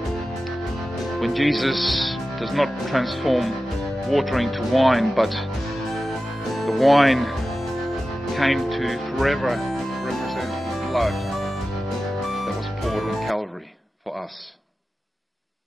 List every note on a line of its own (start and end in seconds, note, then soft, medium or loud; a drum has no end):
0.00 1.27 C4 medium
0.05 0.33 F1 medium
0.05 1.58 F2 medium
0.05 0.66 F3 medium
0.05 0.66 A3 medium
0.05 0.67 C4 medium
0.05 0.66 F4 medium
0.05 0.69 C5 medium
0.05 kick loud
0.05 closed hi-hat medium
0.35 0.63 F1 medium
0.35 0.96 A3 medium
0.35 closed hi-hat medium
0.66 0.94 F1 medium
0.66 1.57 F3 medium
0.66 0.97 A3 medium
0.66 0.97 C4 medium
0.66 0.97 F4 medium
0.66 0.96 C5 medium
0.66 kick medium
0.66 closed hi-hat medium
0.96 1.24 F1 medium
0.96 1.59 F3 medium
0.96 1.89 A3 medium
0.96 1.59 A3 medium
0.96 1.58 C4 medium
0.96 1.58 F4 medium
0.96 1.56 C5 medium
0.96 snare medium
0.96 closed hi-hat medium
1.26 1.54 A1 medium
1.26 1.88 C4 medium
1.26 closed hi-hat medium
1.56 1.84 B1 medium
1.56 1.89 F3 medium
1.56 1.89 F4 medium
1.56 1.88 C5 medium
1.56 closed hi-hat medium
1.60 1.89 C4 soft
1.88 2.16 C2 medium
1.88 3.41 C3 medium
1.88 2.50 C3 medium
1.88 2.50 E3 medium
1.88 2.49 G3 medium
1.88 2.49 C4 medium
1.88 2.50 E4 medium
1.88 2.50 C5 medium
1.88 kick loud
1.88 closed hi-hat medium
2.17 2.46 C2 medium
2.17 2.80 G3 medium
2.17 closed hi-hat medium
2.48 2.76 C2 medium
2.48 3.40 E3 medium
2.48 2.78 G3 medium
2.48 2.78 C4 medium
2.48 2.78 E4 medium
2.48 2.77 C5 medium
2.48 closed hi-hat medium
2.79 3.07 C2 medium
2.79 3.41 C3 medium
2.79 3.41 E3 medium
2.79 3.40 G3 medium
2.79 3.72 G3 medium
2.79 3.40 C4 medium
2.79 3.40 E4 medium
2.79 3.39 C5 medium
2.79 snare loud
2.79 closed hi-hat medium
3.09 3.37 F2 medium
3.09 3.71 C4 medium
3.09 closed hi-hat medium
3.40 3.73 C2 medium
3.40 3.71 E3 medium
3.40 3.69 G3 soft
3.40 3.71 C4 medium
3.40 3.71 E4 soft
3.40 3.71 C5 medium
3.40 closed hi-hat medium
3.71 3.99 G1 medium
3.71 5.24 G2 medium
3.71 4.31 G3 medium
3.71 4.32 D4 medium
3.71 4.32 G4 medium
3.71 4.33 B4 medium
3.71 kick loud
3.71 closed hi-hat medium
4.01 4.29 G1 medium
4.01 4.63 B3 medium
4.01 closed hi-hat medium
4.32 4.60 G1 medium
4.32 4.62 G3 medium
4.32 5.23 G3 medium
4.32 4.63 D4 medium
4.32 4.62 G4 medium
4.32 4.62 B4 medium
4.32 kick medium
4.32 closed hi-hat medium
4.62 4.90 G1 medium
4.62 5.24 G3 medium
4.62 5.55 B3 medium
4.62 5.24 D4 medium
4.62 5.23 G4 medium
4.62 5.21 B4 medium
4.62 snare loud
4.62 closed hi-hat medium
4.93 5.21 C2 medium
4.93 5.54 D4 medium
4.93 closed hi-hat medium
5.22 5.51 G1 medium
5.22 5.54 G3 medium
5.22 5.54 D4 soft
5.22 5.54 G4 soft
5.22 5.53 B4 medium
5.22 closed hi-hat medium
5.53 5.82 A1 medium
5.53 6.14 A2 medium
5.53 7.07 A2 medium
5.53 6.14 E3 medium
5.53 6.13 A3 medium
5.53 6.14 C4 medium
5.53 6.14 E4 medium
5.53 6.15 C5 loud
5.53 kick loud
5.53 crash loud
5.84 6.12 A1 medium
5.84 6.45 A3 medium
5.84 6.20 G5 medium
5.84 closed hi-hat medium
6.14 6.42 A1 medium
6.14 7.05 E3 medium
6.14 6.44 A3 medium
6.14 6.44 C4 medium
6.14 6.43 E4 medium
6.14 6.43 C5 medium
6.14 closed hi-hat medium
6.18 6.50 C6 medium
6.44 6.72 A1 medium
6.44 7.06 A2 medium
6.44 7.06 E3 medium
6.44 7.06 A3 medium
6.44 7.37 A3 medium
6.44 7.07 C4 medium
6.44 7.06 E4 medium
6.44 7.06 C5 medium
6.44 snare loud
6.44 closed hi-hat medium
6.48 6.76 A5 loud
6.75 7.03 D2 medium
6.75 8.58 C4 medium
6.75 7.10 E5 medium
6.75 closed hi-hat medium
7.05 7.37 E1 medium
7.05 7.36 E3 medium
7.05 7.36 A3 soft
7.05 7.36 C4 soft
7.05 7.37 E4 soft
7.05 7.37 C5 medium
7.05 7.39 D5 medium
7.05 closed hi-hat medium
7.37 7.64 F1 medium
7.37 8.88 F2 medium
7.37 7.97 F3 medium
7.37 7.96 A3 medium
7.37 7.98 C4 medium
7.37 7.97 F4 medium
7.37 7.99 C5 medium
7.37 7.71 E5 medium
7.37 kick loud
7.37 closed hi-hat medium
7.67 7.95 F1 medium
7.67 8.27 A3 medium
7.67 7.98 C5 medium
7.67 closed hi-hat medium
7.97 8.25 F1 medium
7.97 8.87 F3 medium
7.97 8.27 A3 medium
7.97 8.27 C4 medium
7.97 8.27 F4 medium
7.97 8.26 C5 medium
7.97 kick medium
7.97 closed hi-hat medium
8.27 8.55 F1 medium
8.27 8.89 F3 medium
8.27 9.19 A3 medium
8.27 8.89 A3 medium
8.27 8.88 C4 medium
8.27 8.87 F4 medium
8.27 8.86 C5 medium
8.27 snare loud
8.27 closed hi-hat medium
8.57 8.85 A1 medium
8.57 9.19 C4 medium
8.57 closed hi-hat medium
8.87 9.15 D2 medium
8.87 9.18 F3 medium
8.87 9.18 C4 soft
8.87 9.19 F4 medium
8.87 9.18 C5 medium
8.87 closed hi-hat medium
9.18 9.46 C2 medium
9.18 10.70 C3 medium
9.18 9.79 C3 medium
9.18 9.79 E3 medium
9.18 9.78 G3 medium
9.18 9.79 C4 medium
9.18 9.79 E4 medium
9.18 9.80 C5 medium
9.18 kick loud
9.18 closed hi-hat medium
9.47 9.76 C2 medium
9.47 10.08 G3 medium
9.47 closed hi-hat medium
9.53 9.84 G5 medium
9.78 10.06 C2 medium
9.78 10.68 E3 medium
9.78 10.09 G3 medium
9.78 10.09 C4 medium
9.78 10.08 E4 medium
9.78 10.08 C5 medium
9.78 closed hi-hat medium
9.83 10.15 C6 medium
10.09 10.37 C2 medium
10.09 10.71 C3 medium
10.09 10.71 E3 medium
10.09 11.00 G3 medium
10.09 10.70 G3 medium
10.09 10.69 C4 medium
10.09 10.69 E4 medium
10.09 10.68 C5 medium
10.09 snare loud
10.09 closed hi-hat medium
10.13 10.44 A5 loud
10.39 10.67 F2 medium
10.39 11.01 C4 medium
10.39 10.74 E5 loud
10.39 closed hi-hat medium
10.69 11.00 F#1 medium
10.69 11.00 E3 medium
10.69 10.98 G3 soft
10.69 11.00 C4 soft
10.69 11.00 E4 soft
10.69 11.00 C5 soft
10.69 11.03 D5 medium
10.69 closed hi-hat medium
10.99 11.28 G1 medium
10.99 12.52 G2 medium
10.99 11.60 G3 medium
10.99 11.60 D4 medium
10.99 11.61 G4 medium
10.99 11.61 B4 medium
10.99 11.31 E5 medium
10.99 kick loud
10.99 closed hi-hat medium
11.29 11.58 G1 medium
11.29 11.90 B3 medium
11.29 11.61 D5 loud
11.29 closed hi-hat medium
11.60 11.88 G1 medium
11.60 11.91 G3 medium
11.60 12.52 G3 medium
11.60 11.90 D4 medium
11.60 11.90 G4 medium
11.60 11.90 B4 medium
11.60 kick medium
11.60 closed hi-hat medium
11.90 12.18 G1 medium
11.90 12.52 G3 medium
11.90 12.82 B3 medium
11.90 12.52 D4 medium
11.90 12.52 G4 medium
11.90 12.50 B4 medium
11.90 snare loud
11.90 closed hi-hat medium
12.20 12.48 C2 medium
12.20 12.83 D4 medium
12.20 12.52 D6 loud
12.20 closed hi-hat medium
12.50 12.78 G#1 medium
12.50 12.83 G3 medium
12.50 12.82 D4 soft
12.50 12.82 G4 soft
12.50 12.82 B4 medium
12.50 closed hi-hat medium
12.81 13.10 A1 medium
12.81 13.30 A2 medium
12.81 13.30 E3 medium
12.81 13.30 A3 medium
12.81 13.30 C4 medium
12.81 13.30 E4 medium
12.81 13.30 C5 medium
12.81 kick loud
12.81 closed hi-hat medium
12.81 shaker medium
12.85 13.13 D6 medium
12.97 shaker soft
13.11 13.30 A1 medium
13.11 13.30 C4 medium
13.11 closed hi-hat medium
13.16 13.30 A5 medium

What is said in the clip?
When Jesus does not transform water into wine, but the wine came to forever represent his blood that was poured on Calvary for us.